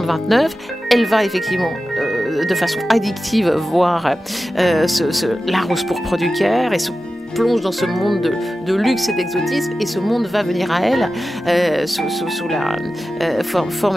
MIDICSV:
0, 0, Header, 1, 3, 480
1, 0, Start_track
1, 0, Tempo, 528634
1, 1334, Time_signature, 3, 2, 24, 8
1, 6609, Tempo, 523104
1, 12715, End_track
2, 0, Start_track
2, 0, Title_t, "Electric slide guitar"
2, 0, Program_c, 0, 29
2, 629, Note_on_c, 0, 72, 104
2, 737, Note_off_c, 0, 72, 0
2, 746, Note_on_c, 0, 70, 75
2, 856, Note_off_c, 0, 70, 0
2, 863, Note_on_c, 0, 75, 94
2, 975, Note_off_c, 0, 75, 0
2, 991, Note_on_c, 0, 70, 85
2, 1099, Note_off_c, 0, 70, 0
2, 1114, Note_on_c, 0, 72, 85
2, 1220, Note_off_c, 0, 72, 0
2, 1229, Note_on_c, 0, 70, 94
2, 1335, Note_on_c, 0, 75, 85
2, 1338, Note_off_c, 0, 70, 0
2, 1451, Note_off_c, 0, 75, 0
2, 1463, Note_on_c, 0, 70, 102
2, 1576, Note_off_c, 0, 70, 0
2, 1590, Note_on_c, 0, 72, 91
2, 1699, Note_off_c, 0, 72, 0
2, 1715, Note_on_c, 0, 70, 87
2, 1822, Note_off_c, 0, 70, 0
2, 1828, Note_on_c, 0, 75, 88
2, 1935, Note_on_c, 0, 70, 84
2, 1938, Note_off_c, 0, 75, 0
2, 2042, Note_off_c, 0, 70, 0
2, 2046, Note_on_c, 0, 72, 96
2, 2166, Note_off_c, 0, 72, 0
2, 2170, Note_on_c, 0, 70, 84
2, 2289, Note_off_c, 0, 70, 0
2, 2299, Note_on_c, 0, 75, 94
2, 2409, Note_on_c, 0, 70, 97
2, 2414, Note_off_c, 0, 75, 0
2, 2524, Note_on_c, 0, 67, 103
2, 2529, Note_off_c, 0, 70, 0
2, 3933, Note_off_c, 0, 67, 0
2, 4196, Note_on_c, 0, 72, 104
2, 4888, Note_off_c, 0, 72, 0
2, 5178, Note_on_c, 0, 79, 85
2, 5410, Note_off_c, 0, 79, 0
2, 5414, Note_on_c, 0, 81, 97
2, 5643, Note_off_c, 0, 81, 0
2, 5647, Note_on_c, 0, 82, 95
2, 6808, Note_off_c, 0, 82, 0
2, 7071, Note_on_c, 0, 74, 103
2, 7766, Note_off_c, 0, 74, 0
2, 8043, Note_on_c, 0, 79, 87
2, 8261, Note_off_c, 0, 79, 0
2, 8264, Note_on_c, 0, 80, 96
2, 8510, Note_off_c, 0, 80, 0
2, 8513, Note_on_c, 0, 82, 99
2, 9687, Note_off_c, 0, 82, 0
2, 9956, Note_on_c, 0, 72, 101
2, 10647, Note_off_c, 0, 72, 0
2, 10927, Note_on_c, 0, 79, 92
2, 11176, Note_off_c, 0, 79, 0
2, 11190, Note_on_c, 0, 81, 97
2, 11391, Note_off_c, 0, 81, 0
2, 11395, Note_on_c, 0, 82, 99
2, 12561, Note_off_c, 0, 82, 0
2, 12715, End_track
3, 0, Start_track
3, 0, Title_t, "Steel-string acoustic guitar"
3, 0, Program_c, 1, 25
3, 0, Note_on_c, 1, 44, 85
3, 0, Note_on_c, 1, 51, 80
3, 0, Note_on_c, 1, 56, 84
3, 0, Note_on_c, 1, 60, 97
3, 0, Note_on_c, 1, 63, 87
3, 0, Note_on_c, 1, 68, 96
3, 369, Note_off_c, 1, 56, 0
3, 370, Note_off_c, 1, 44, 0
3, 372, Note_off_c, 1, 51, 0
3, 373, Note_on_c, 1, 56, 67
3, 383, Note_off_c, 1, 60, 0
3, 387, Note_on_c, 1, 60, 69
3, 393, Note_off_c, 1, 63, 0
3, 397, Note_on_c, 1, 63, 68
3, 402, Note_off_c, 1, 68, 0
3, 406, Note_on_c, 1, 68, 81
3, 828, Note_off_c, 1, 56, 0
3, 839, Note_off_c, 1, 60, 0
3, 839, Note_on_c, 1, 56, 62
3, 844, Note_off_c, 1, 63, 0
3, 850, Note_on_c, 1, 60, 55
3, 854, Note_on_c, 1, 63, 69
3, 855, Note_off_c, 1, 68, 0
3, 866, Note_on_c, 1, 68, 68
3, 1323, Note_off_c, 1, 56, 0
3, 1324, Note_on_c, 1, 41, 78
3, 1326, Note_on_c, 1, 48, 86
3, 1330, Note_off_c, 1, 60, 0
3, 1333, Note_on_c, 1, 51, 76
3, 1334, Note_off_c, 1, 68, 0
3, 1334, Note_on_c, 1, 56, 86
3, 1335, Note_off_c, 1, 63, 0
3, 1341, Note_on_c, 1, 60, 80
3, 1345, Note_on_c, 1, 68, 90
3, 1795, Note_off_c, 1, 51, 0
3, 1801, Note_off_c, 1, 56, 0
3, 1806, Note_on_c, 1, 51, 60
3, 1810, Note_off_c, 1, 41, 0
3, 1811, Note_off_c, 1, 48, 0
3, 1812, Note_off_c, 1, 60, 0
3, 1812, Note_on_c, 1, 56, 58
3, 1821, Note_off_c, 1, 68, 0
3, 1823, Note_on_c, 1, 60, 71
3, 1831, Note_on_c, 1, 68, 61
3, 2264, Note_off_c, 1, 51, 0
3, 2275, Note_on_c, 1, 51, 61
3, 2278, Note_off_c, 1, 56, 0
3, 2287, Note_off_c, 1, 60, 0
3, 2289, Note_on_c, 1, 56, 63
3, 2295, Note_off_c, 1, 68, 0
3, 2297, Note_on_c, 1, 60, 68
3, 2306, Note_on_c, 1, 68, 67
3, 2764, Note_on_c, 1, 43, 77
3, 2766, Note_off_c, 1, 51, 0
3, 2768, Note_on_c, 1, 50, 77
3, 2769, Note_off_c, 1, 56, 0
3, 2772, Note_on_c, 1, 59, 80
3, 2775, Note_on_c, 1, 55, 76
3, 2777, Note_off_c, 1, 60, 0
3, 2778, Note_off_c, 1, 68, 0
3, 2782, Note_on_c, 1, 62, 81
3, 2782, Note_on_c, 1, 67, 97
3, 3231, Note_off_c, 1, 55, 0
3, 3239, Note_off_c, 1, 59, 0
3, 3242, Note_on_c, 1, 55, 68
3, 3250, Note_off_c, 1, 43, 0
3, 3250, Note_on_c, 1, 59, 72
3, 3252, Note_off_c, 1, 50, 0
3, 3253, Note_off_c, 1, 62, 0
3, 3259, Note_off_c, 1, 67, 0
3, 3264, Note_on_c, 1, 62, 72
3, 3268, Note_on_c, 1, 67, 75
3, 3717, Note_off_c, 1, 55, 0
3, 3723, Note_off_c, 1, 59, 0
3, 3728, Note_on_c, 1, 55, 69
3, 3734, Note_on_c, 1, 59, 66
3, 3736, Note_off_c, 1, 62, 0
3, 3737, Note_off_c, 1, 67, 0
3, 3747, Note_on_c, 1, 62, 81
3, 3748, Note_on_c, 1, 67, 76
3, 3955, Note_off_c, 1, 67, 0
3, 3966, Note_off_c, 1, 62, 0
3, 3966, Note_on_c, 1, 67, 53
3, 3972, Note_off_c, 1, 55, 0
3, 3973, Note_off_c, 1, 59, 0
3, 3976, Note_on_c, 1, 62, 53
3, 3983, Note_on_c, 1, 59, 53
3, 3993, Note_on_c, 1, 55, 48
3, 4192, Note_on_c, 1, 41, 82
3, 4194, Note_off_c, 1, 55, 0
3, 4201, Note_on_c, 1, 48, 81
3, 4205, Note_off_c, 1, 59, 0
3, 4205, Note_on_c, 1, 55, 75
3, 4208, Note_on_c, 1, 57, 75
3, 4210, Note_off_c, 1, 62, 0
3, 4210, Note_off_c, 1, 67, 0
3, 4214, Note_on_c, 1, 60, 80
3, 4214, Note_on_c, 1, 65, 88
3, 4664, Note_off_c, 1, 55, 0
3, 4673, Note_off_c, 1, 57, 0
3, 4675, Note_on_c, 1, 55, 58
3, 4680, Note_off_c, 1, 60, 0
3, 4683, Note_off_c, 1, 41, 0
3, 4684, Note_on_c, 1, 57, 64
3, 4687, Note_off_c, 1, 48, 0
3, 4691, Note_on_c, 1, 60, 61
3, 4695, Note_off_c, 1, 65, 0
3, 4698, Note_on_c, 1, 65, 69
3, 4901, Note_off_c, 1, 65, 0
3, 4911, Note_on_c, 1, 65, 57
3, 4912, Note_off_c, 1, 60, 0
3, 4923, Note_on_c, 1, 60, 54
3, 4924, Note_off_c, 1, 55, 0
3, 4926, Note_off_c, 1, 57, 0
3, 4937, Note_on_c, 1, 57, 55
3, 4942, Note_on_c, 1, 55, 48
3, 5151, Note_off_c, 1, 55, 0
3, 5162, Note_off_c, 1, 65, 0
3, 5162, Note_on_c, 1, 55, 61
3, 5164, Note_off_c, 1, 57, 0
3, 5167, Note_off_c, 1, 60, 0
3, 5175, Note_on_c, 1, 57, 59
3, 5178, Note_on_c, 1, 60, 70
3, 5193, Note_on_c, 1, 65, 66
3, 5393, Note_off_c, 1, 65, 0
3, 5404, Note_on_c, 1, 65, 53
3, 5407, Note_off_c, 1, 55, 0
3, 5409, Note_off_c, 1, 60, 0
3, 5413, Note_off_c, 1, 57, 0
3, 5420, Note_on_c, 1, 60, 50
3, 5429, Note_on_c, 1, 57, 43
3, 5435, Note_on_c, 1, 55, 44
3, 5639, Note_off_c, 1, 55, 0
3, 5643, Note_on_c, 1, 51, 79
3, 5647, Note_off_c, 1, 65, 0
3, 5648, Note_off_c, 1, 57, 0
3, 5651, Note_on_c, 1, 58, 77
3, 5654, Note_off_c, 1, 60, 0
3, 5657, Note_on_c, 1, 63, 87
3, 5665, Note_on_c, 1, 65, 91
3, 6112, Note_off_c, 1, 51, 0
3, 6122, Note_on_c, 1, 51, 62
3, 6129, Note_off_c, 1, 58, 0
3, 6129, Note_off_c, 1, 63, 0
3, 6133, Note_on_c, 1, 58, 59
3, 6140, Note_on_c, 1, 63, 66
3, 6145, Note_off_c, 1, 65, 0
3, 6148, Note_on_c, 1, 65, 72
3, 6356, Note_off_c, 1, 65, 0
3, 6364, Note_off_c, 1, 51, 0
3, 6367, Note_on_c, 1, 65, 58
3, 6370, Note_off_c, 1, 58, 0
3, 6370, Note_off_c, 1, 63, 0
3, 6381, Note_on_c, 1, 63, 51
3, 6391, Note_on_c, 1, 58, 51
3, 6604, Note_on_c, 1, 51, 77
3, 6606, Note_off_c, 1, 65, 0
3, 6609, Note_off_c, 1, 58, 0
3, 6613, Note_off_c, 1, 63, 0
3, 6620, Note_on_c, 1, 58, 74
3, 6629, Note_on_c, 1, 63, 79
3, 6632, Note_on_c, 1, 65, 78
3, 6834, Note_off_c, 1, 65, 0
3, 6845, Note_on_c, 1, 65, 61
3, 6846, Note_off_c, 1, 51, 0
3, 6851, Note_off_c, 1, 63, 0
3, 6854, Note_off_c, 1, 58, 0
3, 6862, Note_on_c, 1, 63, 55
3, 6870, Note_on_c, 1, 58, 47
3, 7083, Note_off_c, 1, 58, 0
3, 7083, Note_on_c, 1, 46, 78
3, 7087, Note_off_c, 1, 65, 0
3, 7087, Note_on_c, 1, 53, 84
3, 7094, Note_on_c, 1, 58, 82
3, 7095, Note_off_c, 1, 63, 0
3, 7098, Note_on_c, 1, 62, 85
3, 7099, Note_on_c, 1, 65, 91
3, 7564, Note_off_c, 1, 53, 0
3, 7567, Note_off_c, 1, 46, 0
3, 7568, Note_on_c, 1, 53, 64
3, 7574, Note_off_c, 1, 58, 0
3, 7575, Note_off_c, 1, 62, 0
3, 7577, Note_on_c, 1, 58, 67
3, 7589, Note_off_c, 1, 65, 0
3, 7589, Note_on_c, 1, 62, 70
3, 7592, Note_on_c, 1, 65, 76
3, 8042, Note_off_c, 1, 53, 0
3, 8045, Note_off_c, 1, 58, 0
3, 8045, Note_on_c, 1, 53, 71
3, 8055, Note_off_c, 1, 62, 0
3, 8056, Note_on_c, 1, 58, 63
3, 8066, Note_on_c, 1, 62, 63
3, 8075, Note_off_c, 1, 65, 0
3, 8079, Note_on_c, 1, 65, 74
3, 8517, Note_off_c, 1, 58, 0
3, 8518, Note_off_c, 1, 53, 0
3, 8522, Note_on_c, 1, 51, 87
3, 8528, Note_on_c, 1, 58, 89
3, 8536, Note_off_c, 1, 62, 0
3, 8538, Note_off_c, 1, 65, 0
3, 8540, Note_on_c, 1, 63, 84
3, 8541, Note_on_c, 1, 65, 93
3, 8984, Note_off_c, 1, 51, 0
3, 8988, Note_off_c, 1, 58, 0
3, 8995, Note_on_c, 1, 51, 63
3, 8998, Note_off_c, 1, 63, 0
3, 8999, Note_on_c, 1, 58, 67
3, 9009, Note_on_c, 1, 63, 68
3, 9017, Note_off_c, 1, 65, 0
3, 9021, Note_on_c, 1, 65, 65
3, 9463, Note_off_c, 1, 51, 0
3, 9472, Note_off_c, 1, 58, 0
3, 9474, Note_on_c, 1, 51, 73
3, 9483, Note_off_c, 1, 63, 0
3, 9483, Note_on_c, 1, 58, 65
3, 9494, Note_on_c, 1, 63, 74
3, 9496, Note_off_c, 1, 65, 0
3, 9499, Note_on_c, 1, 65, 72
3, 9943, Note_on_c, 1, 41, 80
3, 9948, Note_off_c, 1, 51, 0
3, 9949, Note_off_c, 1, 58, 0
3, 9950, Note_on_c, 1, 48, 87
3, 9951, Note_on_c, 1, 55, 81
3, 9953, Note_on_c, 1, 57, 81
3, 9957, Note_off_c, 1, 63, 0
3, 9961, Note_on_c, 1, 60, 79
3, 9964, Note_off_c, 1, 65, 0
3, 9968, Note_on_c, 1, 65, 86
3, 10418, Note_off_c, 1, 55, 0
3, 10428, Note_off_c, 1, 57, 0
3, 10429, Note_on_c, 1, 55, 60
3, 10437, Note_off_c, 1, 41, 0
3, 10439, Note_on_c, 1, 57, 64
3, 10441, Note_off_c, 1, 48, 0
3, 10442, Note_off_c, 1, 60, 0
3, 10453, Note_on_c, 1, 60, 63
3, 10454, Note_off_c, 1, 65, 0
3, 10457, Note_on_c, 1, 65, 69
3, 10898, Note_off_c, 1, 55, 0
3, 10909, Note_on_c, 1, 55, 65
3, 10915, Note_off_c, 1, 57, 0
3, 10919, Note_off_c, 1, 60, 0
3, 10926, Note_on_c, 1, 57, 64
3, 10930, Note_on_c, 1, 60, 67
3, 10935, Note_off_c, 1, 65, 0
3, 10939, Note_on_c, 1, 65, 65
3, 11394, Note_off_c, 1, 55, 0
3, 11398, Note_off_c, 1, 57, 0
3, 11398, Note_on_c, 1, 51, 70
3, 11401, Note_off_c, 1, 60, 0
3, 11402, Note_on_c, 1, 58, 78
3, 11404, Note_on_c, 1, 63, 82
3, 11411, Note_off_c, 1, 65, 0
3, 11415, Note_on_c, 1, 65, 81
3, 11865, Note_off_c, 1, 51, 0
3, 11876, Note_on_c, 1, 51, 57
3, 11884, Note_off_c, 1, 58, 0
3, 11885, Note_off_c, 1, 63, 0
3, 11888, Note_on_c, 1, 58, 61
3, 11898, Note_on_c, 1, 63, 59
3, 11900, Note_off_c, 1, 65, 0
3, 11904, Note_on_c, 1, 65, 65
3, 12110, Note_off_c, 1, 65, 0
3, 12121, Note_off_c, 1, 51, 0
3, 12121, Note_off_c, 1, 63, 0
3, 12121, Note_on_c, 1, 65, 56
3, 12127, Note_off_c, 1, 58, 0
3, 12132, Note_on_c, 1, 63, 55
3, 12151, Note_on_c, 1, 58, 49
3, 12351, Note_on_c, 1, 51, 73
3, 12355, Note_off_c, 1, 58, 0
3, 12363, Note_off_c, 1, 65, 0
3, 12366, Note_on_c, 1, 58, 74
3, 12369, Note_off_c, 1, 63, 0
3, 12379, Note_on_c, 1, 63, 75
3, 12382, Note_on_c, 1, 65, 81
3, 12715, Note_off_c, 1, 51, 0
3, 12715, Note_off_c, 1, 58, 0
3, 12715, Note_off_c, 1, 63, 0
3, 12715, Note_off_c, 1, 65, 0
3, 12715, End_track
0, 0, End_of_file